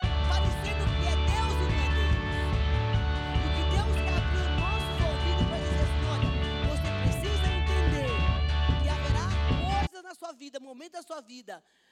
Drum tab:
CC |----------------|----------------|----------------|----------------|
HH |x-x-x-x-x-x-x-x-|x-x-x-x-x-x-x-x-|x-x-x-x-x-x-x-x-|x-x-x-x-x-x-x-x-|
SD |----------------|----------------|----------------|----o--o----o---|
BD |o---o---o---o---|o---o---o---o---|o---o---o---o---|o---o---o---o---|

CC |x---------------|----------------|
HH |--x---x---x---x-|--x---x---x---x-|
SD |----o-------o--o|----o-------o--o|
BD |o---o---o---o---|o---o---o---o---|